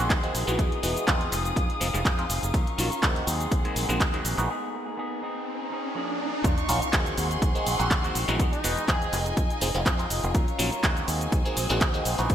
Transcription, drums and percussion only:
0.10 kick loud
0.10 clap loud
0.10 closed hi-hat medium
0.10 tambourine soft
0.10 shaker soft
0.24 closed hi-hat soft
0.24 tambourine soft
0.35 open hi-hat loud
0.35 tambourine medium
0.35 shaker medium
0.47 closed hi-hat soft
0.47 tambourine soft
0.47 shaker soft
0.59 kick loud
0.59 closed hi-hat medium
0.59 tambourine soft
0.59 shaker soft
0.72 closed hi-hat soft
0.72 tambourine soft
0.83 open hi-hat loud
0.83 tambourine medium
0.83 shaker medium
0.96 closed hi-hat soft
0.96 tambourine soft
0.96 shaker soft
1.08 kick loud
1.08 clap loud
1.08 closed hi-hat medium
1.08 shaker soft
1.21 closed hi-hat soft
1.21 tambourine soft
1.32 clap soft
1.32 open hi-hat loud
1.32 tambourine medium
1.32 shaker medium
1.45 closed hi-hat soft
1.45 tambourine soft
1.45 shaker soft
1.56 kick loud
1.56 closed hi-hat medium
1.56 tambourine soft
1.56 shaker soft
1.69 closed hi-hat soft
1.69 tambourine soft
1.81 open hi-hat loud
1.81 tambourine medium
1.81 shaker medium
1.94 closed hi-hat soft
1.94 tambourine soft
1.94 shaker soft
2.05 kick loud
2.05 clap loud
2.05 closed hi-hat medium
2.05 tambourine soft
2.05 shaker soft
2.18 closed hi-hat soft
2.18 tambourine soft
2.30 open hi-hat loud
2.30 tambourine medium
2.30 shaker medium
2.43 closed hi-hat soft
2.43 tambourine soft
2.43 shaker soft
2.54 kick loud
2.54 closed hi-hat medium
2.54 tambourine soft
2.54 shaker soft
2.66 closed hi-hat soft
2.66 tambourine soft
2.79 open hi-hat medium
2.79 tambourine medium
2.79 shaker medium
2.91 closed hi-hat soft
2.91 tambourine soft
2.91 shaker soft
3.03 kick loud
3.03 clap loud
3.03 closed hi-hat medium
3.03 tambourine soft
3.03 shaker soft
3.16 closed hi-hat soft
3.16 tambourine soft
3.27 open hi-hat medium
3.27 tambourine medium
3.27 shaker medium
3.41 closed hi-hat soft
3.41 tambourine soft
3.41 shaker soft
3.51 kick loud
3.51 closed hi-hat medium
3.51 tambourine soft
3.51 shaker soft
3.65 closed hi-hat soft
3.65 tambourine soft
3.76 open hi-hat medium
3.76 tambourine medium
3.76 shaker medium
3.89 closed hi-hat soft
3.89 tambourine soft
3.89 shaker soft
4.00 kick loud
4.00 clap loud
4.00 closed hi-hat medium
4.00 tambourine soft
4.00 shaker soft
4.14 closed hi-hat soft
4.14 tambourine soft
4.25 open hi-hat medium
4.25 tambourine medium
4.25 shaker medium
4.38 closed hi-hat soft
4.38 tambourine soft
4.38 shaker soft
6.44 kick loud
6.44 closed hi-hat loud
6.44 shaker soft
6.58 closed hi-hat soft
6.58 shaker soft
6.69 open hi-hat loud
6.69 shaker medium
6.82 closed hi-hat soft
6.82 shaker soft
6.93 kick loud
6.93 clap loud
6.93 closed hi-hat loud
6.93 shaker soft
7.06 closed hi-hat soft
7.06 shaker soft
7.18 open hi-hat loud
7.18 shaker medium
7.31 closed hi-hat soft
7.31 shaker soft
7.42 kick loud
7.42 closed hi-hat loud
7.42 shaker soft
7.56 closed hi-hat soft
7.56 shaker soft
7.67 open hi-hat loud
7.67 shaker medium
7.80 closed hi-hat soft
7.80 shaker soft
7.91 kick loud
7.91 clap loud
7.91 closed hi-hat loud
7.91 shaker soft
8.04 closed hi-hat soft
8.04 shaker soft
8.15 open hi-hat loud
8.15 shaker medium
8.29 closed hi-hat soft
8.29 shaker soft
8.39 kick loud
8.39 closed hi-hat medium
8.39 shaker soft
8.53 closed hi-hat soft
8.53 shaker soft
8.64 open hi-hat loud
8.64 shaker medium
8.77 closed hi-hat soft
8.77 shaker soft
8.88 kick loud
8.88 clap loud
8.88 closed hi-hat medium
8.88 shaker soft
9.02 closed hi-hat soft
9.02 shaker soft
9.13 clap soft
9.13 open hi-hat loud
9.13 shaker medium
9.26 closed hi-hat soft
9.26 shaker soft
9.37 kick loud
9.37 closed hi-hat medium
9.37 shaker soft
9.50 closed hi-hat soft
9.50 shaker soft
9.61 open hi-hat loud
9.61 shaker medium
9.75 closed hi-hat soft
9.75 shaker soft
9.86 kick loud
9.86 clap loud
9.86 closed hi-hat medium
9.86 shaker soft
9.99 closed hi-hat soft
9.99 shaker soft
10.10 open hi-hat loud
10.10 shaker medium
10.24 closed hi-hat soft
10.24 shaker soft
10.35 kick loud
10.35 closed hi-hat medium
10.35 shaker soft
10.48 closed hi-hat soft
10.48 shaker soft
10.59 open hi-hat loud
10.59 shaker medium
10.72 closed hi-hat soft
10.72 shaker soft
10.83 kick loud
10.83 clap loud
10.83 closed hi-hat loud
10.83 shaker soft
10.97 closed hi-hat soft
10.97 shaker soft
11.08 open hi-hat loud
11.08 shaker medium
11.21 closed hi-hat soft
11.21 shaker soft
11.32 kick loud
11.32 closed hi-hat medium
11.32 shaker soft
11.46 closed hi-hat soft
11.46 shaker soft
11.57 open hi-hat loud
11.57 shaker medium
11.70 closed hi-hat soft
11.70 shaker soft
11.81 kick loud
11.81 clap loud
11.81 closed hi-hat medium
11.81 shaker soft
11.94 closed hi-hat soft
11.94 shaker soft
12.05 open hi-hat loud
12.05 shaker medium
12.19 closed hi-hat soft
12.19 shaker soft
12.30 kick loud
12.30 closed hi-hat medium
12.30 shaker soft

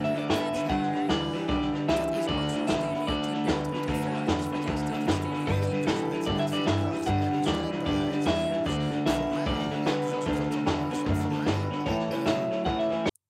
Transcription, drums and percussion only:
0.02 snare soft
0.15 snare soft
0.30 snare loud
0.30 hi-hat pedal medium
0.55 snare soft
0.69 kick loud
0.69 snare soft
0.82 snare soft
0.94 snare soft
1.09 snare loud
1.09 hi-hat pedal loud
1.34 snare soft
1.49 kick loud
1.49 snare soft
1.61 snare soft
1.74 snare soft
1.89 snare loud
1.89 hi-hat pedal medium
2.14 snare soft
2.29 kick loud
2.29 snare soft
2.41 snare soft
2.54 snare soft
2.69 snare loud
2.69 hi-hat pedal medium
2.94 snare soft
3.08 kick loud
3.08 snare soft
3.21 snare soft
3.33 snare soft
3.48 snare loud
3.48 hi-hat pedal medium
3.73 snare soft
3.88 kick loud
3.88 snare soft
4.00 snare soft
4.13 snare soft
4.28 snare loud
4.28 hi-hat pedal medium
4.53 snare soft
4.68 kick loud
4.68 snare soft
4.80 snare soft
4.93 snare soft
5.08 snare loud
5.08 hi-hat pedal medium
5.33 snare soft
5.47 kick loud
5.47 snare soft
5.60 snare soft
5.73 snare soft
5.87 snare loud
5.87 hi-hat pedal medium
6.12 snare soft
6.27 kick loud
6.27 snare soft
6.40 snare soft
6.52 snare soft
6.67 snare loud
6.67 hi-hat pedal medium
6.92 snare soft
7.07 kick loud
7.07 snare soft
7.19 snare soft
7.32 snare soft
7.46 snare loud
7.46 hi-hat pedal medium
7.71 snare soft
7.86 kick loud
7.86 snare soft
7.99 snare soft
8.11 snare soft
8.27 snare loud
8.27 hi-hat pedal loud
8.52 snare soft
8.66 kick loud
8.66 snare soft
8.78 snare soft
8.91 snare soft
9.06 snare loud
9.06 hi-hat pedal loud
9.31 snare soft
9.46 kick loud
9.46 snare soft
9.59 snare soft
9.71 snare soft
9.86 snare loud
9.86 hi-hat pedal medium
10.11 snare soft
10.26 kick loud
10.26 snare soft
10.39 snare soft
10.51 snare soft
10.66 snare loud
10.66 hi-hat pedal medium
10.92 snare soft
11.06 kick loud
11.06 snare soft
11.19 snare soft
11.32 snare soft
11.46 snare loud
11.46 hi-hat pedal medium
11.72 snare soft
11.86 kick loud
11.86 snare soft
11.99 snare soft
12.11 snare soft
12.26 snare loud
12.26 hi-hat pedal medium
12.51 snare soft
12.66 kick loud
12.66 snare soft
12.79 snare soft
12.91 snare soft
13.06 snare loud
13.06 hi-hat pedal medium

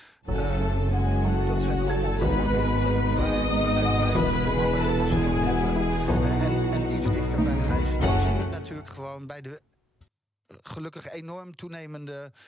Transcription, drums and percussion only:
0.28 taiko medium
1.73 taiko soft
2.22 taiko medium
3.18 taiko medium
4.15 taiko medium
5.12 taiko medium
6.09 taiko medium
7.06 taiko low-mid medium
7.38 taiko high medium
7.70 taiko low medium
8.02 taiko loud

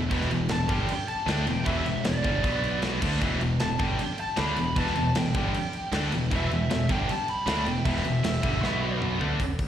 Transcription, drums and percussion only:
0.11 kick loud
0.11 crash medium
0.21 snare soft
0.31 crash medium
0.49 snare loud
0.49 crash medium
0.69 kick loud
0.69 crash medium
0.89 crash medium
1.08 crash medium
1.28 snare loud
1.28 crash medium
1.47 crash medium
1.66 kick loud
1.66 crash medium
1.86 crash medium
2.04 snare loud
2.04 crash medium
2.24 kick loud
2.24 crash medium
2.44 kick loud
2.44 crash medium
2.63 crash medium
2.82 snare loud
2.82 crash medium
3.02 kick loud
3.02 crash loud
3.21 kick loud
3.21 crash medium
3.41 crash medium
3.60 snare loud
3.60 crash medium
3.79 kick loud
3.79 crash medium
3.99 crash medium
4.18 crash medium
4.36 snare loud
4.36 crash medium
4.56 crash medium
4.76 kick loud
4.76 crash medium
4.87 snare soft
4.95 crash medium
5.15 snare loud
5.15 crash medium
5.35 kick loud
5.35 crash medium
5.54 crash medium
5.73 crash medium
5.92 snare loud
5.92 crash medium
6.12 crash medium
6.31 kick loud
6.31 crash medium
6.51 crash medium
6.70 snare loud
6.70 crash medium
6.89 kick loud
6.89 crash medium
7.09 crash medium
7.28 crash medium
7.47 snare loud
7.47 crash medium
7.66 crash medium
7.85 kick loud
7.85 crash medium
7.97 snare soft
8.05 crash medium
8.24 snare loud
8.24 crash medium
8.43 kick loud
8.43 crash medium
8.64 snare medium
9.02 mid tom medium
9.21 floor tom loud
9.40 kick loud
9.40 open hi-hat medium
9.59 kick medium
9.59 open hi-hat soft

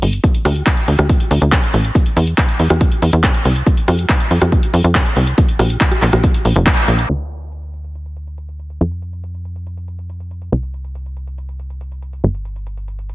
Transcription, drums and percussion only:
0.02 open hi-hat loud
0.13 closed hi-hat soft
0.24 kick loud
0.24 closed hi-hat medium
0.34 closed hi-hat soft
0.45 cross-stick medium
0.45 open hi-hat medium
0.56 closed hi-hat soft
0.67 kick loud
0.67 clap loud
0.67 closed hi-hat medium
0.77 closed hi-hat soft
0.88 open hi-hat loud
0.99 cross-stick medium
0.99 closed hi-hat soft
1.09 kick loud
1.09 closed hi-hat medium
1.20 closed hi-hat medium
1.31 open hi-hat loud
1.42 closed hi-hat soft
1.52 kick loud
1.52 clap loud
1.52 closed hi-hat medium
1.63 closed hi-hat soft
1.74 open hi-hat loud
1.85 closed hi-hat soft
1.95 kick loud
1.95 closed hi-hat medium
2.06 closed hi-hat soft
2.17 open hi-hat loud
2.27 closed hi-hat soft
2.38 kick loud
2.38 clap loud
2.38 closed hi-hat medium
2.49 closed hi-hat soft
2.59 open hi-hat medium
2.70 cross-stick medium
2.70 closed hi-hat soft
2.81 kick loud
2.81 closed hi-hat medium
2.92 closed hi-hat soft
3.02 open hi-hat medium
3.13 closed hi-hat medium
3.24 kick loud
3.24 clap loud
3.24 closed hi-hat medium
3.34 closed hi-hat soft
3.45 open hi-hat loud
3.56 closed hi-hat medium
3.67 kick loud
3.67 closed hi-hat medium
3.77 closed hi-hat medium
3.88 cross-stick medium
3.88 open hi-hat medium
3.99 closed hi-hat medium
4.09 kick loud
4.09 clap loud
4.09 closed hi-hat medium
4.20 closed hi-hat medium
4.31 open hi-hat medium
4.42 cross-stick medium
4.42 closed hi-hat medium
4.52 kick loud
4.52 closed hi-hat medium
4.63 closed hi-hat medium
4.74 open hi-hat loud
4.84 closed hi-hat medium
4.95 kick loud
4.95 clap loud
4.95 closed hi-hat medium
5.06 closed hi-hat soft
5.16 open hi-hat medium
5.27 closed hi-hat medium
5.38 kick loud
5.38 closed hi-hat loud
5.49 closed hi-hat medium
5.59 cross-stick medium
5.59 open hi-hat loud
5.70 closed hi-hat medium
5.81 kick loud
5.81 clap loud
5.81 closed hi-hat medium
5.92 cross-stick medium
5.92 closed hi-hat medium
6.02 clap medium
6.02 open hi-hat loud
6.13 cross-stick medium
6.13 closed hi-hat medium
6.24 kick loud
6.24 closed hi-hat medium
6.34 closed hi-hat medium
6.45 open hi-hat loud
6.56 closed hi-hat medium
6.67 kick loud
6.67 clap loud
6.67 closed hi-hat medium
6.77 closed hi-hat medium
6.88 open hi-hat loud
6.99 closed hi-hat medium
7.09 closed hi-hat medium
7.09 crash medium
7.31 closed hi-hat medium
7.42 closed hi-hat soft
7.52 closed hi-hat medium
7.63 closed hi-hat soft
7.74 closed hi-hat medium
7.84 closed hi-hat soft
7.95 closed hi-hat medium
8.06 closed hi-hat soft
8.17 closed hi-hat medium
8.27 closed hi-hat soft
8.38 closed hi-hat medium
8.49 closed hi-hat soft
8.59 closed hi-hat medium
8.70 closed hi-hat soft
8.81 closed hi-hat medium
8.91 closed hi-hat soft
9.02 closed hi-hat medium
9.13 closed hi-hat soft
9.24 closed hi-hat medium
9.34 closed hi-hat soft
9.45 closed hi-hat medium
9.56 closed hi-hat soft
9.67 closed hi-hat medium
9.77 closed hi-hat soft
9.88 closed hi-hat medium
9.99 closed hi-hat soft
10.10 closed hi-hat medium
10.20 closed hi-hat soft
10.31 closed hi-hat medium
10.42 closed hi-hat soft
10.52 closed hi-hat medium
10.63 closed hi-hat soft
10.74 closed hi-hat medium
10.85 closed hi-hat soft
10.95 closed hi-hat medium
11.06 closed hi-hat soft
11.17 closed hi-hat medium
11.27 closed hi-hat soft
11.38 closed hi-hat medium
11.49 closed hi-hat soft
11.60 closed hi-hat medium
11.70 closed hi-hat soft
11.81 closed hi-hat medium
11.92 closed hi-hat soft
12.02 closed hi-hat medium
12.13 closed hi-hat soft
12.24 closed hi-hat medium
12.35 closed hi-hat soft
12.45 closed hi-hat medium
12.56 closed hi-hat soft
12.67 closed hi-hat medium
12.77 closed hi-hat soft
12.88 closed hi-hat medium
12.99 closed hi-hat soft
13.09 closed hi-hat medium

